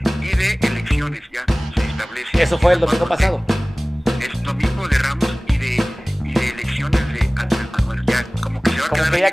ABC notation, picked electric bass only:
X:1
M:4/4
L:1/16
Q:1/4=105
K:Clyd
V:1 name="Picked electric bass" clef=bass
D,,2 B,,,2 A,,,2 D,2 z2 D,,2 D,,2 z2 | C,,2 B,,,4 A,,,2 G,,,2 D,,2 C,, z _B,,, =B,,, | C,,2 B,,,4 A,,,3 z G,,, D,, C,, z C,, ^C,, | D,,2 C,,4 B,,,4 A,,,2 E,, z C,, ^C,, |]